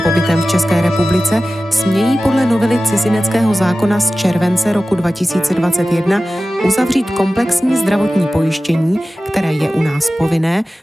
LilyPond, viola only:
\new Staff \with { instrumentName = "Viola" } { \clef bass \time 4/4 \key d \minor \tempo 4 = 139 e'1 | e'4 e'4 e'2 | f'4 f'4 e'4. r8 | d8 e8 f8. g16 f8 g8 a8 f8 |
g8. g16 f8 e8 d4. r8 | cis'4 r4 cis'4 r4 | }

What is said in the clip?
pobytem v České republice smějí podle novely cizineckého zákona z července roku 2021 uzavřít komplexní zdravotní pojištění, které je u nás povinné,